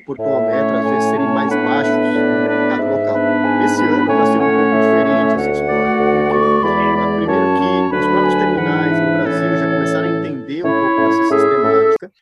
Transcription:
0.18 bassoon A2, flute E5
0.51 french horn A3, clarinet C#4, oboe C#5
0.84 bassoon A2, flute G#5
1.16 french horn A3, clarinet C#4, oboe C#5, flute A5
1.48 bassoon A2, french horn B3, clarinet D4, oboe B4, flute F#5
1.81 french horn B3, clarinet D4, oboe B4, flute E5
2.13 bassoon A2, flute D5
2.48 french horn B3, clarinet D4, oboe B4
2.79 bassoon G#2, flute E5
3.12 french horn B3, clarinet D4, oboe B4
3.44 bassoon G#2, flute G#5
3.75 french horn B3, clarinet D4, oboe B4, flute B5
4.06 bassoon A2, french horn A3, clarinet C#4, oboe C#5, flute G#5
4.39 french horn A3, clarinet C#4, oboe C#5, flute F#5
4.72 bassoon A2, flute E5
5.03 french horn A3, clarinet C#4, oboe C#5
5.36 bassoon D2, flute F#5
5.68 french horn A3, clarinet F#4, oboe D5
5.99 bassoon D2
6.31 french horn A3, clarinet F#4, oboe D5, flute C#6
6.62 bassoon E2, french horn G#3, clarinet E4, oboe D5, flute B5
6.94 french horn G#3, clarinet E4, oboe D5
7.26 bassoon F#2, french horn F#3, clarinet C#4, oboe C#5, flute A5
7.59 french horn F#3, clarinet C#4, oboe C#5
7.89 bassoon D2, french horn F#3, clarinet D4, oboe B4, flute B5
8.23 flute G#5
8.56 bassoon G#2, french horn E3, clarinet D4, oboe B4, flute F#5
8.90 flute E5
9.25 bassoon A2, french horn E3, clarinet C#4, oboe A4, flute C#5
10.63 bassoon A2, french horn C#4, clarinet E4, oboe C#5, flute E5
10.97 bassoon A2, french horn C#4, flute E5
11.29 bassoon A2, french horn C#4, clarinet G#4, flute E5, oboe E5
11.62 bassoon A2, french horn C#4, clarinet A4, flute E5

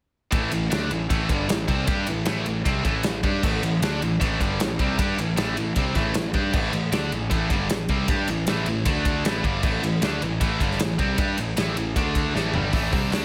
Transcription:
0.32 picked electric bass A1, distorted electric guitar A2 E3 A3, kick, ride
0.51 picked electric bass A1, distorted electric guitar A2 E3, ride
0.70 picked electric bass D2, distorted electric guitar D3 A3 D4, snare, ride
0.90 picked electric bass A1, distorted electric guitar A2 E3, ride
1.09 picked electric bass A1, distorted electric guitar A2 E3 A3, kick, ride
1.29 picked electric bass G1, distorted electric guitar G2 D3 G3, kick, ride
1.49 picked electric bass A1, distorted electric guitar A2 E3, snare, ride
1.68 picked electric bass C2, distorted electric guitar C3 G3 C4, kick, ride
1.86 picked electric bass G2, distorted electric guitar G3 D4 G4, kick, ride
2.07 picked electric bass A1, distorted electric guitar A2 E3, ride
2.25 picked electric bass A1, distorted electric guitar A2 E3 A3, snare, ride
2.46 picked electric bass A1, distorted electric guitar A2 E3, ride
2.66 picked electric bass C2, distorted electric guitar C3 G3 C4, kick, ride
2.84 picked electric bass A1, distorted electric guitar A2 E3 A3, kick, ride
3.03 picked electric bass A1, distorted electric guitar A2 E3, snare, ride
3.23 picked electric bass G2, distorted electric guitar G3 D4 G4, kick, ride
3.43 picked electric bass A1, distorted electric guitar A2 E3 A3, kick, crash
3.62 picked electric bass A1, distorted electric guitar A2 E3, ride
3.82 picked electric bass D2, distorted electric guitar D3 A3 D4, snare, ride
4.01 picked electric bass A1, distorted electric guitar A2 E3, ride
4.20 picked electric bass A1, distorted electric guitar A2 E3 A3, kick, ride
4.40 picked electric bass G1, distorted electric guitar G2 D3 G3, kick, ride
4.60 picked electric bass A1, distorted electric guitar A2 E3, snare, ride
4.79 picked electric bass C2, distorted electric guitar C3 G3 C4, kick, ride
4.98 picked electric bass G2, distorted electric guitar G3 D4 G4, kick, ride
5.17 picked electric bass A1, distorted electric guitar A2 E3, ride
5.36 picked electric bass A1, distorted electric guitar A2 E3 A3, snare, ride
5.56 picked electric bass A1, distorted electric guitar A2 E3, ride
5.76 picked electric bass C2, distorted electric guitar C3 G3 C4, kick, ride
5.95 picked electric bass A1, distorted electric guitar A2 E3 A3, kick, snare, ride
6.14 picked electric bass A1, distorted electric guitar A2 E3, snare, ride
6.34 picked electric bass G2, distorted electric guitar G3 D4 G4, kick, ride
6.53 picked electric bass A1, distorted electric guitar A2 E3 A3, kick, crash
6.73 picked electric bass A1, distorted electric guitar A2 E3, ride
6.92 picked electric bass D2, distorted electric guitar D3 A3 D4, snare, ride
7.11 picked electric bass A1, distorted electric guitar A2 E3, ride
7.30 picked electric bass A1, distorted electric guitar A2 E3 A3, kick, ride
7.49 picked electric bass G1, distorted electric guitar G2 D3 G3, kick, ride
7.70 picked electric bass A1, distorted electric guitar A2 E3, snare, ride
7.89 picked electric bass C2, distorted electric guitar C3 G3 C4, kick, ride
8.08 picked electric bass G2, distorted electric guitar G3 D4 G4, kick, ride
8.28 picked electric bass A1, distorted electric guitar A2 E3, ride
8.47 picked electric bass A1, distorted electric guitar A2 E3 A3, snare, ride
8.66 picked electric bass A1, distorted electric guitar A2 E3, ride
8.86 picked electric bass D2, distorted electric guitar D3 A3 D4, kick, ride
9.05 kick, ride
9.25 picked electric bass A1, distorted electric guitar A2 E3 A3, snare, ride
9.44 picked electric bass G1, distorted electric guitar G2 D3 G3, kick, ride
9.63 picked electric bass A1, distorted electric guitar A2 E3 A3, kick, crash
9.82 picked electric bass A1, distorted electric guitar A2 E3, ride
10.02 picked electric bass D2, distorted electric guitar D3 A3 D4, snare, ride
10.21 picked electric bass A1, distorted electric guitar A2 E3, ride
10.41 picked electric bass A1, distorted electric guitar A2 E3 A3, kick, ride
10.60 picked electric bass G1, distorted electric guitar G2 D3 G3, kick, ride
10.71 snare
10.79 picked electric bass A1, distorted electric guitar A2 E3, snare, ride
10.99 picked electric bass C2, distorted electric guitar C3 G3 C4, kick, ride
11.18 picked electric bass G2, distorted electric guitar G3 D4 G4, kick, ride
11.37 picked electric bass A1, distorted electric guitar A2 E3, ride
11.57 picked electric bass A1, distorted electric guitar A2 E3 A3, snare, ride
11.76 picked electric bass A1, distorted electric guitar A2 E3, ride
11.96 picked electric bass D2, distorted electric guitar D3 A3 D4, kick, ride
12.15 kick, ride
12.35 picked electric bass A1, distorted electric guitar A2 E3 A3, snare
12.54 picked electric bass G1, distorted electric guitar G2 D3 G3, floor tom
12.73 picked electric bass A1, distorted electric guitar A2 E3 A3, kick, open hi-hat
12.92 picked electric bass C2, distorted electric guitar C3 G3 C4, kick, open hi-hat
13.11 picked electric bass D2, distorted electric guitar D3 A3 D4, snare, open hi-hat

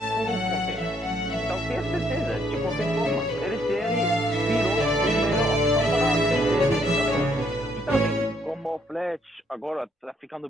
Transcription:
Already playing: double bass section A1, cello section A3, viola section C#4 A4, violin section A5
0.28 cello section F#3, violin section F#5
0.78 cello section E3, viola section C#4 A4, violin section E5
1.03 cello section F#3, violin section F#5
1.28 cello section E3, viola section C#4 A4, violin section E5
1.79 cello section E3, viola section D4 G#4, violin section E5
2.29 cello section B2, viola section D4 G#4, violin section B4
2.54 cello section C#3, violin section C#5
2.67 cello section D3, violin section D5
2.79 cello section E3, viola section D4 G#4, violin section E5
3.05 cello section C#3, violin section C#5
3.29 cello section B2, viola section D4 G#4, violin section B4
3.80 double bass section A1, cello section F3, viola section D4 A4, violin section F5
4.30 cello section E3, violin section E5
4.81 cello section D3, viola section D4 A4, violin section D5
5.06 cello section E3, violin section E5
5.31 cello section D3, viola section D4 A4, violin section D5
5.82 cello section E3, viola section D4 G#4, violin section E5
6.32 cello section B2, viola section D4 G#4, violin section B4
6.58 cello section C#3, violin section C#5
6.71 cello section D3, violin section D5
6.84 cello section E3, viola section D4 G#4, violin section E5
7.11 cello section C#3, violin section C#5
7.37 cello section B2, viola section D4 G#4, violin section B4
7.89 double bass section A1, cello section C#4, viola section C#4 E4, violin section C#5

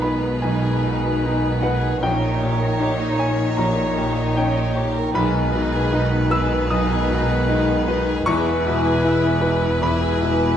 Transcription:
Already playing: grand piano B1 B2 D#4 D#5, double bass section B1, cello section B2, bassoon D#3, french horn section G#3 D#4, viola section D#4, clarinet B4, violin section B4, flute section G#5
0.02 violin section G#3, grand piano B4 B5
0.22 violin section B3
0.42 grand piano B1 G#5, bassoon D#3, violin section D#4, clarinet B4, flute section G#5
0.62 violin section G#4
0.82 grand piano B2, violin section D#4
1.02 violin section B3
1.21 violin section G#3, grand piano D#4
1.42 violin section B3
1.61 violin section D#4, grand piano B4 F#5
1.80 violin section G#4
2.01 grand piano A#1 G5, double bass section A#1, cello section A#2, bassoon D#3, french horn section A#3 D#4, violin section C#4 C#5, viola section D#4, clarinet C#5, flute section A#5
2.22 violin section D#4
2.40 grand piano A#2, violin section G4
2.60 violin section A#4
2.80 grand piano D#4, violin section G4
2.99 violin section D#4
3.18 violin section C#4, grand piano C#5 G#5
3.38 violin section D#4
3.57 grand piano A#1 A#5, bassoon D#3, violin section G4, clarinet C#5, flute section A#5
3.77 violin section A#4
3.98 grand piano A#2, violin section G4
4.18 violin section D#4
4.37 bassoon D#3, violin section C#4, grand piano D#4 G5, clarinet C#5, flute section A#5
4.56 violin section D#4
4.76 violin section G4, grand piano C#5
4.96 violin section A#4
5.14 double bass section B1, grand piano B1 B5, cello section B2, bassoon D#3, violin section G#3 B4, french horn section G#3 D#4, viola section D#4, clarinet B4, flute section G#5
5.35 violin section B3
5.53 grand piano B2, violin section D#4
5.73 violin section G#4
5.93 grand piano D#4, violin section D#4
6.12 violin section B3
6.30 violin section G#3, grand piano B4 E6
6.51 violin section B3
6.70 grand piano B1 D#6, bassoon D#3, french horn section G#3 D#4, violin section D#4, clarinet B4, flute section G#5
6.90 violin section G#4
7.10 grand piano B2, violin section D#4
7.30 violin section B3
7.49 violin section G#3, grand piano D#4
7.68 violin section B3
7.88 violin section D#4, grand piano B4
8.08 violin section G#4
8.26 double bass section E1, cello section E2, grand piano E2 C#6, bassoon E3, violin section G#3 B4, french horn section G#3 E4, viola section E4, clarinet B4, flute section G#5
8.47 violin section B3
8.66 grand piano B2, violin section E4
8.87 violin section G#4
9.05 grand piano E4, violin section E4
9.26 violin section B3
9.41 grand piano B4
9.46 violin section G#3
9.63 violin section B3
9.81 grand piano E2 B5, bassoon E3, french horn section G#3 E4, violin section E4, clarinet B4, flute section G#5
10.03 violin section G#4
10.21 grand piano B2, violin section E4
10.44 violin section B3

